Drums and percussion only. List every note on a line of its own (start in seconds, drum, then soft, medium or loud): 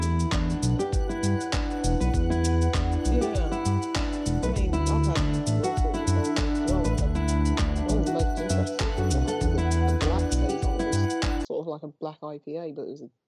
0.02 shaker medium
0.20 shaker soft
0.32 kick loud
0.32 clap medium
0.32 shaker soft
0.50 shaker soft
0.63 shaker medium
0.80 shaker soft
0.92 kick medium
0.92 shaker soft
1.10 shaker soft
1.23 shaker medium
1.40 shaker soft
1.53 kick loud
1.53 clap medium
1.53 shaker soft
1.71 shaker soft
1.84 shaker medium
2.01 shaker soft
2.14 kick loud
2.14 shaker soft
2.31 shaker soft
2.44 shaker medium
2.61 shaker soft
2.74 kick loud
2.74 clap medium
2.74 shaker soft
2.92 shaker soft
3.05 shaker medium
3.22 shaker soft
3.35 kick medium
3.35 shaker soft
3.52 shaker soft
3.65 shaker medium
3.82 shaker soft
3.95 kick loud
3.95 clap loud
3.95 shaker soft
4.13 shaker soft
4.26 shaker medium
4.43 shaker soft
4.56 kick loud
4.56 shaker soft
4.73 shaker soft
4.86 shaker medium
5.03 shaker soft
5.16 kick loud
5.16 clap medium
5.16 shaker soft
5.33 shaker soft
5.47 shaker medium
5.64 shaker soft
5.77 kick loud
5.77 shaker soft
5.94 shaker soft
6.07 shaker medium
6.24 shaker soft
6.37 kick loud
6.37 clap medium
6.37 shaker soft
6.55 shaker soft
6.68 shaker medium
6.84 shaker soft
6.98 kick loud
6.98 shaker soft
7.15 shaker soft
7.28 shaker medium
7.45 shaker soft
7.58 kick loud
7.58 clap medium
7.58 shaker soft
7.76 shaker soft
7.89 shaker medium
8.06 shaker soft
8.19 kick medium
8.19 shaker soft
8.36 shaker soft
8.49 shaker medium
8.66 shaker soft
8.80 kick loud
8.80 clap loud
8.80 shaker soft
8.97 shaker soft
9.11 shaker medium
9.28 shaker soft
9.41 kick loud
9.41 shaker soft
9.58 shaker soft
9.71 shaker medium
9.88 shaker soft
10.02 kick medium
10.02 clap medium
10.02 shaker soft
10.19 shaker soft
10.32 shaker medium
10.49 shaker soft
10.62 kick medium
10.62 shaker soft
10.79 shaker soft
10.93 shaker medium
11.10 shaker soft
11.23 kick loud
11.23 clap medium
11.23 shaker soft
11.40 shaker soft